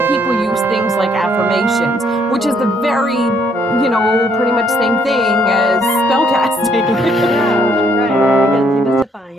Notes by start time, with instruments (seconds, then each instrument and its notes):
Already playing: trumpet C5
0.08 trombone F3
0.45 trombone G3, trumpet C5
0.84 trombone G3
1.23 trombone G#3, trumpet F5
1.61 trombone A#3
1.99 trombone A#3, trumpet C#5
2.38 trombone G#3, trumpet A#4 D#5
2.77 trombone A#3
3.15 trumpet C#5
3.53 trombone F3, trumpet A4 F5
3.91 trombone A3, trumpet F#5
4.29 trombone A3, trumpet A4 F5
4.67 trombone C4, trumpet A#4
5.05 trombone A3, trumpet C5 F5
5.43 trombone A3, trumpet C5
5.81 trombone A#3, trumpet C#5 A#5
5.88 trumpet C6
5.95 trumpet A#5
6.19 trombone C4, trumpet D#5
6.57 trombone F3, trumpet G#5
6.94 bass trombone A#2, trumpet F5
7.32 trombone G#3
7.71 bass trombone G#2
8.09 bass trombone C3, trombone G3, trumpet E5
8.47 bass trombone C#3
8.85 bass trombone C3, trombone C4, trumpet E5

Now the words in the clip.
people use things like affirmations, which is the Mhm. very you know, pretty much same thing as spell casting. yeah, right. Again, demystifying